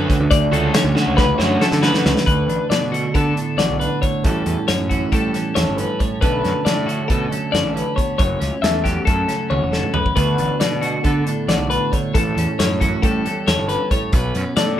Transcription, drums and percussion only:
0.10 kick medium
0.10 closed hi-hat medium
0.31 kick loud
0.31 closed hi-hat medium
0.53 closed hi-hat medium
0.74 snare loud
0.74 closed hi-hat loud
0.97 snare medium
1.18 kick loud
1.18 snare medium
1.40 snare medium
1.61 snare medium
1.72 snare medium
1.83 snare medium
1.94 snare medium
2.06 snare loud
2.17 snare medium
2.27 kick loud
2.27 closed hi-hat medium
2.49 closed hi-hat medium
2.71 snare loud
2.71 closed hi-hat medium
2.94 closed hi-hat medium
3.15 kick medium
3.15 closed hi-hat medium
3.37 closed hi-hat medium
3.59 snare loud
3.59 closed hi-hat medium
3.81 closed hi-hat medium
4.03 kick medium
4.03 closed hi-hat medium
4.24 kick loud
4.24 closed hi-hat medium
4.46 closed hi-hat medium
4.68 snare loud
4.68 closed hi-hat medium
4.91 kick medium
4.91 closed hi-hat medium
5.12 kick medium
5.12 closed hi-hat medium
5.34 snare soft
5.34 closed hi-hat medium
5.56 snare loud
5.56 closed hi-hat medium
5.78 closed hi-hat medium
6.00 kick medium
6.00 closed hi-hat medium
6.22 kick loud
6.22 closed hi-hat medium
6.45 snare soft
6.45 closed hi-hat medium
6.66 snare loud
6.66 closed hi-hat medium
6.89 closed hi-hat medium
7.10 kick medium
7.10 closed hi-hat medium
7.32 closed hi-hat medium
7.54 snare loud
7.54 closed hi-hat medium
7.77 closed hi-hat medium
7.98 kick medium
7.98 closed hi-hat medium
8.19 kick loud
8.19 closed hi-hat medium
8.41 snare soft
8.41 closed hi-hat medium
8.64 snare loud
8.64 closed hi-hat medium
8.85 kick medium
8.85 snare soft
8.85 closed hi-hat medium
9.07 kick loud
9.07 closed hi-hat medium
9.29 snare soft
9.29 closed hi-hat medium
9.51 high tom medium
9.73 snare medium
9.83 mid tom medium
9.94 floor tom medium
10.06 kick medium
10.16 kick medium
10.16 closed hi-hat medium
10.38 closed hi-hat medium
10.61 snare loud
10.61 closed hi-hat medium
10.82 closed hi-hat medium
11.04 kick medium
11.04 closed hi-hat medium
11.27 closed hi-hat medium
11.49 snare loud
11.49 closed hi-hat medium
11.71 closed hi-hat medium
11.93 kick medium
11.93 closed hi-hat medium
12.15 kick loud
12.15 closed hi-hat medium
12.38 closed hi-hat medium
12.59 snare loud
12.59 closed hi-hat medium
12.81 kick medium
12.81 closed hi-hat medium
13.03 kick medium
13.03 closed hi-hat medium
13.26 closed hi-hat medium
13.47 snare loud
13.47 closed hi-hat medium
13.69 closed hi-hat medium
13.91 kick medium
13.91 closed hi-hat medium
14.13 kick loud
14.13 closed hi-hat medium
14.35 closed hi-hat medium
14.56 snare loud
14.56 closed hi-hat medium

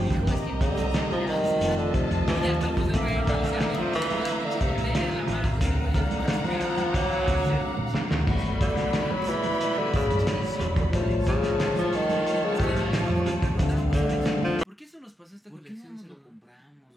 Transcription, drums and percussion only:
0.11 kick loud
0.11 closed hi-hat soft
0.11 low conga medium
0.27 kick loud
0.27 closed hi-hat medium
0.61 kick loud
0.61 closed hi-hat medium
0.77 closed hi-hat medium
0.77 high conga medium
0.94 snare loud
0.94 closed hi-hat medium
0.94 muted conga soft
1.11 closed hi-hat soft
1.11 high conga medium
1.27 open hi-hat medium
1.44 closed hi-hat medium
1.44 high conga medium
1.61 closed hi-hat medium
1.78 closed hi-hat soft
1.94 kick medium
1.94 closed hi-hat medium
2.11 closed hi-hat medium
2.11 high conga medium
2.28 snare loud
2.28 closed hi-hat loud
2.28 muted conga soft
2.44 closed hi-hat soft
2.44 high conga medium
2.61 closed hi-hat medium
2.61 low conga medium
2.77 kick loud
2.77 closed hi-hat soft
2.77 low conga medium
2.94 kick loud
2.94 closed hi-hat medium
2.94 muted conga soft
3.11 closed hi-hat soft
3.11 muted conga soft
3.27 kick loud
3.27 closed hi-hat medium
3.44 snare soft
3.44 closed hi-hat medium
3.44 high conga medium
3.60 snare loud
3.60 closed hi-hat medium
3.60 muted conga soft
3.78 high conga medium
3.93 closed hi-hat medium
4.10 closed hi-hat medium
4.10 high conga medium
4.28 closed hi-hat medium
4.28 muted conga soft
4.44 muted conga soft
4.61 kick medium
4.61 closed hi-hat medium
4.77 closed hi-hat medium
4.77 high conga medium
4.94 snare loud
4.94 closed hi-hat loud
4.94 muted conga soft
5.11 closed hi-hat soft
5.11 high conga medium
5.27 closed hi-hat medium
5.27 low conga medium
5.44 kick loud
5.44 closed hi-hat medium
5.44 low conga medium
5.61 kick loud
5.61 closed hi-hat medium
5.61 muted conga soft
5.94 kick loud
5.94 closed hi-hat medium
6.11 closed hi-hat medium
6.11 high conga medium
6.28 snare loud
6.28 closed hi-hat medium
6.28 muted conga soft
6.44 closed hi-hat soft
6.44 muted conga soft
6.44 high conga medium
6.61 closed hi-hat medium
6.78 closed hi-hat medium
6.78 high conga medium
6.94 kick loud
6.94 closed hi-hat medium
6.94 muted conga soft
7.11 closed hi-hat soft
7.28 kick medium
7.28 closed hi-hat medium
7.44 closed hi-hat medium
7.44 high conga medium
7.61 muted conga soft
7.77 muted conga soft
7.77 high conga medium
7.94 snare medium
7.94 low conga medium
8.10 snare loud
8.10 low conga medium
8.27 kick loud
8.27 crash medium
8.27 muted conga soft
8.44 closed hi-hat soft
8.44 muted conga soft
8.61 kick loud
8.61 closed hi-hat medium
8.77 snare soft
8.77 closed hi-hat medium
8.77 high conga medium
8.93 snare loud
8.93 closed hi-hat medium
8.93 muted conga soft
9.11 muted conga soft
9.11 high conga medium
9.26 closed hi-hat medium
9.43 closed hi-hat medium
9.43 high conga medium
9.61 closed hi-hat medium
9.61 muted conga soft
9.77 muted conga soft
9.93 kick medium
9.93 closed hi-hat medium
10.10 closed hi-hat soft
10.10 high conga medium
10.27 snare loud
10.27 closed hi-hat loud
10.43 muted conga soft
10.43 high conga medium
10.59 closed hi-hat medium
10.59 low conga medium
10.76 kick loud
10.76 closed hi-hat medium
10.76 low conga medium
10.93 kick loud
10.93 closed hi-hat medium
11.10 closed hi-hat soft
11.27 kick loud
11.27 closed hi-hat medium
11.43 snare soft
11.43 closed hi-hat medium
11.43 high conga medium
11.60 snare loud
11.60 closed hi-hat medium
11.60 muted conga soft
11.76 closed hi-hat soft
11.76 muted conga soft
11.76 high conga medium
11.93 closed hi-hat medium
12.09 closed hi-hat medium
12.09 high conga medium
12.27 closed hi-hat medium
12.43 muted conga soft
12.59 kick medium
12.59 closed hi-hat medium
12.76 closed hi-hat medium
12.76 high conga medium
12.93 snare loud
12.93 closed hi-hat loud
13.09 closed hi-hat soft
13.09 muted conga soft
13.09 high conga soft
13.26 closed hi-hat medium
13.26 low conga medium
13.42 kick loud
13.42 closed hi-hat soft
13.42 low conga medium
13.59 kick loud
13.59 closed hi-hat medium
13.59 muted conga soft
13.76 closed hi-hat soft
13.76 muted conga soft
13.93 kick loud
13.93 closed hi-hat medium
14.09 closed hi-hat medium
14.09 high conga medium
14.26 snare loud
14.26 closed hi-hat medium
14.26 muted conga soft
14.43 muted conga soft
14.43 high conga medium
14.59 closed hi-hat medium

